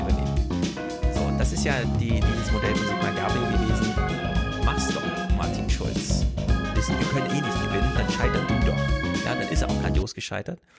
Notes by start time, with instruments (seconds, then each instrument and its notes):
0.10 slap bass C#2, reed electric piano C#3 G#3, kick, closed hi-hat, tambourine
0.25 snare
0.36 reed electric piano D#4 F4, kick, closed hi-hat, tambourine
0.50 slap bass F2, snare, tambourine
0.62 snare, closed hi-hat, tambourine
0.77 reed electric piano B3 D#4 F4, clean electric guitar D#4 F4 B4
0.90 closed hi-hat, tambourine
1.02 reed electric piano C#3 G#3, clean electric guitar D#4 F4 B4, kick, closed hi-hat, tambourine
1.15 slap bass C#2, reed electric piano C#3 G#3, clean electric guitar D#4 F4 C#5, closed hi-hat, tambourine
1.30 reed electric piano B3 D#4 F4, tambourine
1.42 reed electric piano D#4 F4, kick, snare, open hi-hat, tambourine
1.57 slap bass C#2
1.70 slap bass C#3, snare, tambourine
1.83 slap bass C#2, reed electric piano B3 D#4 F4
1.95 mid tom
2.09 slap bass G1, reed electric piano C#3 G#3, floor tom, tambourine
2.21 slap bass G#1, reed electric piano F#3 A#3 C4 F4, tonewheel organ G#4, kick, crash, tambourine
2.36 tenor saxophone D#4, snare
2.48 reed electric piano G#2 D#3, tonewheel organ C5, kick, closed hi-hat, tambourine
2.63 slap bass C2, reed electric piano F#3 A#3 C4 F4, tenor saxophone F#4, snare, tambourine
2.75 reed electric piano G#2 D#3, tenor saxophone G#4, snare, closed hi-hat, tambourine
2.89 clean electric guitar F#3 C4 F4, tenor saxophone F#4
3.00 reed electric piano F#3 A#3 C4 F4, tonewheel organ G#4, snare, closed hi-hat, tambourine
3.16 clean electric guitar F#3 C4 F4, reed electric piano C4 F4, tenor saxophone F#4, closed hi-hat
3.29 slap bass G#1, reed electric piano C4 F4, closed hi-hat, tambourine
3.42 reed electric piano G#2 D#3, clean electric guitar F#3 C4 F4, tambourine
3.53 reed electric piano F#3 A#3 C4 F4, tonewheel organ F#4, kick, snare, open hi-hat, tambourine
3.69 slap bass G#1, clean electric guitar F#3 C4 F#4, kick
3.82 snare, closed hi-hat, tambourine
3.96 slap bass F#1, tenor saxophone G#4, kick, closed hi-hat
4.07 clean electric guitar F#3 C4 F4, reed electric piano F#3 A#3 C4 F4, tonewheel organ G#4, closed hi-hat
4.21 slap bass G1, tonewheel organ G#4, tambourine
4.35 slap bass G#1, reed electric piano G#2 D#3, kick, closed hi-hat, tambourine
4.51 snare
4.62 reed electric piano C4 F4, kick, closed hi-hat, tambourine
4.76 slap bass C2, snare, tambourine
4.88 snare, closed hi-hat, tambourine
5.02 reed electric piano F#3 A#3 C4 F4, clean electric guitar F#3 C4 F4
5.14 closed hi-hat, tambourine
5.29 reed electric piano G#2 D#3, clean electric guitar F#3 C4 F4, kick, closed hi-hat
5.41 slap bass G#1, reed electric piano G#2 D#3, clean electric guitar F#3 C4 F#4, closed hi-hat, tambourine
5.55 reed electric piano F#3 A#3 C4 F4, tambourine
5.68 reed electric piano C4 F4, kick, snare, open hi-hat, tambourine
5.82 slap bass G#1, tambourine
5.94 muted slap bass stroke, snare, closed hi-hat, tambourine
6.08 slap bass F#1, reed electric piano F#3 A#3 C4 F4, kick, closed hi-hat
6.21 kick, closed hi-hat
6.35 slap bass G1, reed electric piano G#2 D#3, snare
6.47 slap bass G#1, reed electric piano F#3 A#3 C4 F4, tonewheel organ G#4, kick, closed hi-hat, tambourine
6.64 tenor saxophone D#4, snare
6.74 reed electric piano G#2 D#3, tonewheel organ C5, kick, closed hi-hat, tambourine
6.88 slap bass C2, reed electric piano F#3 A#3 C4 F4, tenor saxophone F#4, snare, tambourine
7.00 reed electric piano G#2 D#3, tenor saxophone G#4, snare, closed hi-hat, tambourine
7.16 clean electric guitar F#3 C4 F4, tenor saxophone D#4
7.26 reed electric piano F#3 A#3 C4 F4, tonewheel organ G#4, snare, closed hi-hat, tambourine
7.42 clean electric guitar F#3 C4 F4, reed electric piano C4 F4, tenor saxophone F#4, closed hi-hat
7.54 slap bass G#1, reed electric piano C4 F4, closed hi-hat, tambourine
7.68 reed electric piano G#2 D#3, clean electric guitar F#3 C4 F4, tambourine
7.81 reed electric piano F#3 A#3 C4 F4, kick, snare, open hi-hat, tambourine
7.95 slap bass G#1, clean electric guitar F#3 C4 F#4, tonewheel organ B4, kick
8.08 snare, closed hi-hat, tambourine
8.23 slap bass F#1, tenor saxophone G#4, kick, closed hi-hat
8.34 reed electric piano F#3 A#3 C4 F4, clean electric guitar F#3 C4 F4, tonewheel organ C5, closed hi-hat
8.48 slap bass C2, tonewheel organ C#5, tambourine
8.62 slap bass C#2, reed electric piano C#3 G#3, kick, closed hi-hat, tambourine
8.77 snare
8.88 reed electric piano D#4 F4, kick, closed hi-hat, tambourine
9.03 slap bass F2, snare
9.14 snare, closed hi-hat, tambourine
9.29 reed electric piano B3 D#4 F4, clean electric guitar B3 D#4 F4
9.42 closed hi-hat, tambourine
9.56 reed electric piano C#3 G#3, clean electric guitar B3 D#4 F4, kick, closed hi-hat, tambourine
9.68 slap bass C#2, reed electric piano C#3 G#3, clean electric guitar B3 D#4 G#4, closed hi-hat, tambourine
9.82 reed electric piano B3 D#4 F4, tambourine
9.95 reed electric piano D#4 F4, kick, snare, open hi-hat, tambourine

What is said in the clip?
übernehmen. So, das ist ja die, dieses Modell von Sigmar Gabriel gewesen. Mach's doch, Martin Schulz. Ist, mhm. Wir können eh nicht gewinnen, dann scheiter du doch. Ja, dann ist er auch grandios gescheitert.